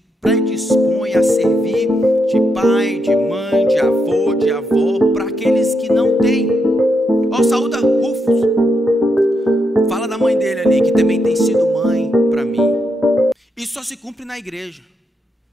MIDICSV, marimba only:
0, 0, Header, 1, 2, 480
1, 0, Start_track
1, 0, Tempo, 594059
1, 206, Time_signature, 4, 2, 24, 8
1, 10764, End_track
2, 0, Start_track
2, 0, Title_t, "Marimba"
2, 0, Program_c, 0, 12
2, 201, Note_on_c, 0, 69, 91
2, 360, Note_off_c, 0, 69, 0
2, 565, Note_on_c, 0, 72, 72
2, 644, Note_off_c, 0, 72, 0
2, 925, Note_on_c, 0, 72, 80
2, 1004, Note_off_c, 0, 72, 0
2, 1044, Note_on_c, 0, 70, 74
2, 1123, Note_off_c, 0, 70, 0
2, 1162, Note_on_c, 0, 69, 82
2, 1242, Note_off_c, 0, 69, 0
2, 1402, Note_on_c, 0, 70, 73
2, 1482, Note_off_c, 0, 70, 0
2, 1639, Note_on_c, 0, 72, 77
2, 1981, Note_off_c, 0, 72, 0
2, 2121, Note_on_c, 0, 70, 79
2, 2280, Note_off_c, 0, 70, 0
2, 2483, Note_on_c, 0, 74, 68
2, 2562, Note_off_c, 0, 74, 0
2, 2845, Note_on_c, 0, 74, 71
2, 2924, Note_off_c, 0, 74, 0
2, 2964, Note_on_c, 0, 72, 71
2, 3043, Note_off_c, 0, 72, 0
2, 3324, Note_on_c, 0, 70, 81
2, 3403, Note_off_c, 0, 70, 0
2, 3568, Note_on_c, 0, 69, 77
2, 3646, Note_off_c, 0, 69, 0
2, 3806, Note_on_c, 0, 67, 74
2, 3884, Note_off_c, 0, 67, 0
2, 4048, Note_on_c, 0, 69, 93
2, 4205, Note_off_c, 0, 69, 0
2, 4404, Note_on_c, 0, 72, 72
2, 4483, Note_off_c, 0, 72, 0
2, 4765, Note_on_c, 0, 72, 77
2, 4844, Note_off_c, 0, 72, 0
2, 4886, Note_on_c, 0, 70, 74
2, 4964, Note_off_c, 0, 70, 0
2, 5008, Note_on_c, 0, 69, 84
2, 5086, Note_off_c, 0, 69, 0
2, 5247, Note_on_c, 0, 70, 76
2, 5325, Note_off_c, 0, 70, 0
2, 5485, Note_on_c, 0, 72, 75
2, 5824, Note_off_c, 0, 72, 0
2, 5966, Note_on_c, 0, 70, 85
2, 6123, Note_off_c, 0, 70, 0
2, 6326, Note_on_c, 0, 72, 71
2, 6405, Note_off_c, 0, 72, 0
2, 6685, Note_on_c, 0, 70, 72
2, 6764, Note_off_c, 0, 70, 0
2, 6809, Note_on_c, 0, 69, 74
2, 6887, Note_off_c, 0, 69, 0
2, 7169, Note_on_c, 0, 70, 77
2, 7246, Note_off_c, 0, 70, 0
2, 7410, Note_on_c, 0, 67, 74
2, 7487, Note_off_c, 0, 67, 0
2, 7648, Note_on_c, 0, 67, 70
2, 7726, Note_off_c, 0, 67, 0
2, 7885, Note_on_c, 0, 69, 91
2, 8042, Note_off_c, 0, 69, 0
2, 8250, Note_on_c, 0, 72, 72
2, 8327, Note_off_c, 0, 72, 0
2, 8609, Note_on_c, 0, 72, 77
2, 8687, Note_off_c, 0, 72, 0
2, 8727, Note_on_c, 0, 70, 74
2, 8805, Note_off_c, 0, 70, 0
2, 8849, Note_on_c, 0, 69, 85
2, 8926, Note_off_c, 0, 69, 0
2, 9088, Note_on_c, 0, 70, 80
2, 9166, Note_off_c, 0, 70, 0
2, 9328, Note_on_c, 0, 72, 75
2, 9665, Note_off_c, 0, 72, 0
2, 9806, Note_on_c, 0, 70, 82
2, 9963, Note_off_c, 0, 70, 0
2, 10167, Note_on_c, 0, 74, 70
2, 10246, Note_off_c, 0, 74, 0
2, 10525, Note_on_c, 0, 74, 72
2, 10604, Note_off_c, 0, 74, 0
2, 10644, Note_on_c, 0, 72, 77
2, 10723, Note_off_c, 0, 72, 0
2, 10764, End_track
0, 0, End_of_file